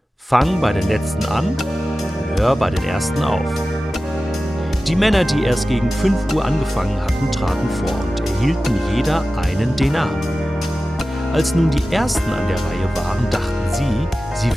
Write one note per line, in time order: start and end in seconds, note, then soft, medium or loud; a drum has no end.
0.40 2.34 D#2 medium
0.40 1.55 D#3 soft
0.40 0.94 F3 soft
0.40 1.56 G3 soft
0.40 1.46 A#3 medium
0.40 5.09 A#3 medium
0.40 1.56 A#3 soft
0.40 1.46 D#4 medium
0.40 1.56 D#4 medium
0.40 1.46 G4 medium
0.40 1.47 D5 medium
0.40 2.75 D5 medium
0.40 0.95 D5 soft
0.40 kick medium
0.40 closed hi-hat medium
0.81 closed hi-hat soft
1.21 cross-stick soft
1.21 closed hi-hat medium
1.58 2.63 A#3 medium
1.58 2.74 A#3 medium
1.58 2.63 D#4 soft
1.58 2.74 D#4 medium
1.58 2.39 G4 medium
1.58 2.64 G4 soft
1.58 1.66 C#5 soft
1.58 cross-stick medium
1.58 closed hi-hat medium
1.67 2.68 D5 medium
1.99 2.34 F3 soft
1.99 2.34 G3 soft
1.99 2.35 D5 soft
1.99 closed hi-hat soft
2.35 2.74 D2 medium
2.35 2.53 G#4 medium
2.35 kick medium
2.35 closed hi-hat medium
2.74 3.90 D#3 soft
2.74 3.91 D#3 soft
2.74 3.81 A#3 medium
2.74 3.90 A#3 soft
2.74 3.81 D#4 medium
2.74 3.82 G4 medium
2.74 4.30 G4 medium
2.74 4.28 A#4 medium
2.74 3.91 D5 soft
2.74 kick medium
2.74 closed hi-hat medium
2.78 3.94 C4 medium
2.78 3.82 C5 medium
3.16 closed hi-hat soft
3.56 closed hi-hat medium
3.94 4.69 D#2 medium
3.94 5.08 D#3 medium
3.94 5.08 F3 soft
3.94 5.09 G3 soft
3.94 4.99 A#3 medium
3.94 5.11 C#4 medium
3.94 5.09 C#4 soft
3.94 4.99 D#4 medium
3.94 5.00 G4 medium
3.94 4.02 C5 medium
3.94 cross-stick medium
3.94 closed hi-hat medium
4.03 5.03 C#5 medium
4.34 closed hi-hat soft
4.73 5.09 G1 medium
4.73 kick medium
4.73 closed hi-hat medium
5.06 5.13 F4 soft
5.12 7.05 G#1 medium
5.12 6.26 G#2 medium
5.12 6.17 G#3 medium
5.12 6.26 G#3 soft
5.12 5.64 A#3 soft
5.12 7.45 C4 medium
5.12 6.26 C4 soft
5.12 6.33 D#4 medium
5.12 6.17 D#4 medium
5.12 5.64 G4 soft
5.12 6.17 G4 medium
5.12 6.18 C5 medium
5.12 kick medium
5.12 closed hi-hat medium
5.52 closed hi-hat soft
5.91 closed hi-hat medium
6.28 7.34 G#3 medium
6.28 7.34 D#4 soft
6.28 6.69 G4 medium
6.28 7.35 G4 soft
6.28 7.35 D#5 medium
6.28 cross-stick medium
6.28 closed hi-hat medium
6.68 6.86 A#4 medium
6.68 closed hi-hat soft
7.08 7.45 G#1 medium
7.08 7.44 G3 soft
7.08 7.44 A#3 soft
7.08 7.45 C4 soft
7.08 7.41 C5 medium
7.08 kick medium
7.08 closed hi-hat medium
7.42 7.48 G4 medium
7.47 9.40 A#1 medium
7.47 8.61 A#2 medium
7.47 9.80 F3 medium
7.47 8.51 G#3 medium
7.47 8.00 G#3 soft
7.47 12.13 A#3 medium
7.47 8.00 C4 soft
7.47 8.52 D4 medium
7.47 7.89 D4 medium
7.47 8.52 F4 medium
7.47 8.62 F4 medium
7.47 7.62 G#4 medium
7.47 8.52 A#4 medium
7.47 10.96 D5 medium
7.47 kick medium
7.47 closed hi-hat medium
7.82 7.88 F#4 medium
7.87 8.65 D4 medium
7.87 8.55 G4 medium
7.87 cross-stick soft
7.87 closed hi-hat soft
8.26 closed hi-hat medium
8.60 8.66 E4 soft
8.64 9.69 G#3 medium
8.64 9.79 G#3 soft
8.64 9.69 D4 soft
8.64 9.79 D4 soft
8.64 9.49 F4 medium
8.64 9.69 F4 medium
8.64 9.70 C5 medium
8.64 cross-stick medium
8.64 closed hi-hat medium
9.05 closed hi-hat soft
9.43 9.79 D2 medium
9.43 kick medium
9.43 closed hi-hat medium
9.81 10.98 D#3 medium
9.81 10.96 D#3 medium
9.81 10.86 G3 medium
9.81 10.98 G3 soft
9.81 10.96 G3 soft
9.81 10.87 D4 medium
9.81 10.87 D#4 medium
9.81 10.97 F4 soft
9.81 9.89 A4 medium
9.81 10.96 D5 soft
9.81 kick medium
9.81 closed hi-hat medium
9.90 10.91 A#4 medium
10.22 closed hi-hat soft
10.62 cross-stick soft
10.62 closed hi-hat medium
10.98 11.74 C2 medium
10.98 12.13 C3 medium
10.98 12.16 E3 medium
10.98 12.03 G#3 medium
10.98 12.13 G#3 soft
10.98 12.13 A#3 soft
10.98 14.48 C4 medium
10.98 12.04 C4 medium
10.98 12.04 E4 medium
10.98 12.13 E4 soft
10.98 12.05 A#4 medium
10.98 cross-stick medium
10.98 closed hi-hat medium
11.39 closed hi-hat soft
11.78 12.14 F#1 medium
11.78 kick medium
11.78 closed hi-hat medium
12.15 14.09 F1 medium
12.15 14.54 F3 medium
12.15 13.20 G#3 medium
12.15 13.31 G#3 soft
12.15 13.21 D#4 medium
12.15 14.50 D#4 medium
12.15 13.31 D#4 soft
12.15 13.21 F4 medium
12.15 13.30 G4 soft
12.15 13.22 C5 medium
12.15 kick medium
12.15 closed hi-hat medium
12.57 cross-stick soft
12.57 closed hi-hat soft
12.96 closed hi-hat medium
13.32 14.38 G#3 medium
13.32 14.38 D#4 medium
13.32 14.38 F4 medium
13.32 14.39 A#4 medium
13.32 cross-stick medium
13.32 closed hi-hat medium
13.73 14.11 D5 soft
13.73 14.10 F5 medium
13.73 closed hi-hat soft
14.12 14.48 G#1 medium
14.12 14.31 F5 soft
14.12 14.31 G#5 medium
14.12 kick medium
14.12 closed hi-hat medium
14.31 14.54 C5 soft
14.31 14.54 D#5 medium
14.50 14.54 A#1 medium
14.50 14.54 G#3 medium
14.50 14.54 D4 medium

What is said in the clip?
Fang bei den letzten an und hör bei den ersten auf. Die Männer, die erst gegen fünf Uhr angefangen hatten, traten vor und erhielten jeder einen Denar. Als nun die Ersten an der Reihe waren, dachten sie, sie